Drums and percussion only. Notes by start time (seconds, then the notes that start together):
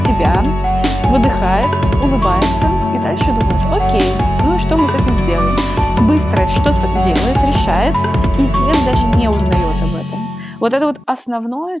0.05 kick, closed hi-hat
0.25 kick, closed hi-hat
0.35 kick
0.44 closed hi-hat
0.84 snare, clap, closed hi-hat
1.03 kick, closed hi-hat
1.23 kick, closed hi-hat
1.43 closed hi-hat
1.63 closed hi-hat
1.73 cross-stick
1.83 kick, closed hi-hat
1.92 kick
2.02 closed hi-hat
2.22 open hi-hat
2.42 snare, clap, closed hi-hat
2.61 kick, closed hi-hat
3.21 kick, closed hi-hat
3.41 kick, closed hi-hat
3.50 kick
3.60 closed hi-hat
4.00 snare, clap, closed hi-hat
4.19 kick, closed hi-hat
4.39 kick, closed hi-hat
4.59 closed hi-hat
4.79 closed hi-hat
4.89 cross-stick
4.98 kick, closed hi-hat
5.08 kick
5.18 closed hi-hat
5.58 snare, clap, closed hi-hat
5.77 kick, closed hi-hat
5.97 kick, closed hi-hat
6.17 closed hi-hat
6.37 kick, closed hi-hat
6.56 kick, closed hi-hat
6.66 kick
6.76 closed hi-hat
7.15 snare, clap, closed hi-hat
7.35 kick, closed hi-hat
7.55 kick, closed hi-hat
7.75 closed hi-hat
7.94 closed hi-hat
8.04 cross-stick
8.14 kick, closed hi-hat
8.24 kick
8.34 closed hi-hat
8.54 open hi-hat
8.73 snare, clap, closed hi-hat
8.93 kick, closed hi-hat
9.13 kick, closed hi-hat
9.33 closed hi-hat, open hi-hat
9.39 closed hi-hat
9.46 closed hi-hat
9.52 kick, crash